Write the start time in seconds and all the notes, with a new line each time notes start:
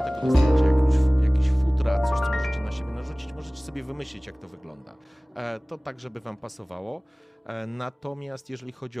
Already playing: C#2 F3 B3 C#4 D#4 G#4 B4 C#5 D#5
0.00 F5
0.22 C3
0.29 C4
0.34 C2 D4, kick, china
0.41 D#4
0.48 A#4
1.87 D5
1.95 F5
2.03 A#5
2.12 D6
2.22 F6
2.33 A#6
2.44 D7